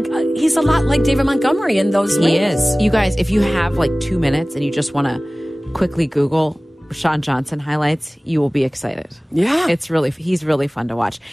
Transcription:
Already playing: vibraphone C4 E4 G4 B4
0.63 fingered electric bass A1, vibraphone D4 F#4 A4
0.69 vibraphone B4
2.03 vibraphone D4 F#4 A4
2.09 vibraphone B4
2.20 vibraphone B4 D5
2.45 vibraphone D5 F#5
2.58 fingered electric bass B1, vibraphone B4 D5
2.83 vibraphone B4
2.97 fingered electric bass A#1
3.32 vibraphone C#4 F4 G#4
3.38 vibraphone C5
3.60 fingered electric bass G1
3.70 fingered electric bass A1, vibraphone C4 E4 G4
3.76 vibraphone B4
5.11 vibraphone C4 E4 G4
5.16 vibraphone A4
5.64 fingered electric bass C2, vibraphone C4 E4 G4
5.70 vibraphone B4
6.78 fingered electric bass A1, vibraphone B3 D4
6.82 vibraphone F#4 A4
8.17 vibraphone B3 D4 F#4
8.23 vibraphone B4
8.74 fingered electric bass B1
9.12 fingered electric bass A#1
9.48 vibraphone C4 C#4 F4
9.53 vibraphone G#4
9.75 fingered electric bass G#1

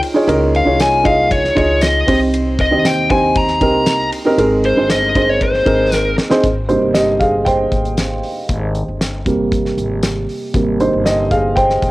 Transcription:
Already playing: grand piano C#4 D#4 F4 G#4 A#4 C5 C#5
0.03 open hi-hat, ride
0.14 grand piano D#4 F4 G#4 C#5
0.27 upright bass C#2, grand piano C#4 D#4 F4 G#4 A#4, hi-hat pedal, ride
0.55 lead electric guitar F5, ride
0.65 upright bass C2, grand piano D#4 F4 G#4 C#5
0.80 lead electric guitar G#5, snare, ride, tambourine
1.03 grand piano D#4 F4 G#4 D#5, lead electric guitar F5, kick, ride
1.31 lead electric guitar C#5, kick, ride
1.44 snare
1.55 upright bass C#2, grand piano D#4 F4 G#4 D#5, lead electric guitar C#5, kick, ride
1.81 lead electric guitar D#5, snare, ride, tambourine
2.06 upright bass C2, grand piano C3 C4 D#4 G4 C5, kick, open hi-hat, ride
2.34 hi-hat pedal, ride
2.59 lead electric guitar D#5, kick, ride
2.71 upright bass D#2, grand piano C4 D#4 G4 D#5
2.85 lead electric guitar G5, snare, ride, tambourine
3.09 grand piano C4 D#4 G4 C5, lead electric guitar G#5, kick, ride
3.35 lead electric guitar A#5, kick, ride
3.48 snare
3.60 upright bass C2, grand piano C4 D#4 G4 A#4, kick, ride
3.86 snare, ride, tambourine
4.12 open hi-hat, ride
4.25 grand piano C4 D#4 G4 A#4
4.38 upright bass G#1, grand piano G#3 C4 D#4 G#4 A#4, hi-hat pedal, ride
4.64 lead electric guitar C5, ride
4.76 upright bass G1, grand piano C4 D#4 G#4 C5
4.90 lead electric guitar D#5, snare, ride, tambourine
5.15 grand piano C4 D#4 G#4 C5, lead electric guitar D#5, kick, ride
5.30 lead electric guitar C#5
5.41 lead electric guitar C5, kick, ride
5.54 snare
5.65 upright bass G#1, grand piano C4 D#4 G#4 A#4, kick, ride
5.92 snare, tambourine
5.96 lead electric guitar A#4
6.18 snare
6.30 grand piano C4 D#4 G#4 C5, snare
6.44 upright bass G#1, kick, closed hi-hat
6.69 grand piano C3 G3 A#3 D#4 C5, closed hi-hat
6.82 upright bass G1
6.94 grand piano G4 D#5, snare, closed hi-hat, tambourine
7.20 grand piano G#4 F5, kick, closed hi-hat
7.45 grand piano C5 G5, kick, closed hi-hat
7.72 upright bass G#1, kick, closed hi-hat
7.85 closed hi-hat
7.97 snare, closed hi-hat, tambourine
8.23 open hi-hat
8.49 upright bass G#1, kick, closed hi-hat
8.75 closed hi-hat
8.88 upright bass G1
9.01 snare, closed hi-hat, tambourine
9.26 grand piano C3 G3 A#3, kick, closed hi-hat
9.52 kick, closed hi-hat
9.65 snare
9.78 upright bass G#1, closed hi-hat
10.03 snare, closed hi-hat, tambourine
10.29 open hi-hat
10.54 upright bass G#1, grand piano C3 G3 A#3, kick, closed hi-hat
10.80 grand piano D#4 C5, closed hi-hat
10.93 upright bass G1
11.05 grand piano G4 D#5, snare, closed hi-hat, tambourine
11.31 grand piano G#4 F5, kick, closed hi-hat
11.56 grand piano C5 G5, kick, closed hi-hat
11.70 snare
11.82 upright bass G#1, kick, closed hi-hat

